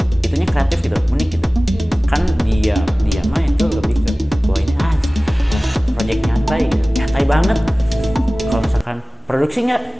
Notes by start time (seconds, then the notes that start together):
0.00 E4
0.12 E2 B3, closed hi-hat
0.24 E2 G3, closed hi-hat
0.36 E2 E4, closed hi-hat
0.48 B3, kick, closed hi-hat
0.60 E2 G3, closed hi-hat
0.72 E2 E4, closed hi-hat
0.84 E2 B3, closed hi-hat
0.96 G3, kick, closed hi-hat
1.08 E2 E4, closed hi-hat
1.20 E2 B3, closed hi-hat
1.32 E2 G3, closed hi-hat
1.44 E4, kick, closed hi-hat
1.56 E2 B3, closed hi-hat
1.68 E2 G3, closed hi-hat
1.80 E2 E4, closed hi-hat
1.92 E4, kick, closed hi-hat
2.04 D2 D4, closed hi-hat
2.15 D2 A3, closed hi-hat
2.28 D2 E4, closed hi-hat
2.40 D4, kick, closed hi-hat
2.52 D2 A3, closed hi-hat
2.64 D2 E4, closed hi-hat
2.76 D2 D4, closed hi-hat
2.88 A3, kick, closed hi-hat
3.00 D2 E4, closed hi-hat
3.12 D2 D4, closed hi-hat
3.24 D2 A3, closed hi-hat
3.36 E4, kick, closed hi-hat
3.48 D2 D4, closed hi-hat
3.60 D2 A3, closed hi-hat
3.72 D2 E4, closed hi-hat
3.84 E4, kick, closed hi-hat
3.96 D2 D4, closed hi-hat
4.08 D2 A3, closed hi-hat
4.20 D2 E4, closed hi-hat
4.32 D4, kick, closed hi-hat
4.44 D2 A3, closed hi-hat
4.56 D2 E4, closed hi-hat
4.68 D2 D4, closed hi-hat
4.80 A3, kick, closed hi-hat, reverse cymbal
4.92 D2 E4, closed hi-hat
5.04 D2 D4, closed hi-hat
5.16 D2 A3, closed hi-hat
5.28 E4, kick, closed hi-hat
5.40 D1 D4, closed hi-hat
5.52 D2 A3, closed hi-hat
5.64 C2 E4, closed hi-hat
5.76 C3 E3 A3 E4, kick, closed hi-hat
5.88 A1 C4, closed hi-hat
6.00 A1 A3, closed hi-hat
6.12 A1 E4, closed hi-hat
6.24 C4, kick, closed hi-hat
6.36 A1 A3, closed hi-hat
6.48 A1 A3, closed hi-hat, low woodblock
6.60 A1 C4, closed hi-hat
6.72 A3, kick, closed hi-hat
6.84 A1 E4, closed hi-hat
6.96 A1 C4, closed hi-hat
7.08 A1 A3, closed hi-hat
7.20 E4, kick, closed hi-hat
7.32 A1 C4, closed hi-hat, low woodblock
7.44 A1 A3, closed hi-hat
7.56 A1 E4, closed hi-hat
7.68 E4, kick, closed hi-hat
7.80 A1 C4, closed hi-hat
7.92 A1 A3, closed hi-hat
8.04 A1 E4, closed hi-hat
8.16 C4, kick, closed hi-hat, low woodblock
8.28 A1 A3, closed hi-hat
8.40 A1 A3, closed hi-hat
8.52 A1 C4, closed hi-hat
8.64 A3, kick, closed hi-hat
8.76 A1 E4, closed hi-hat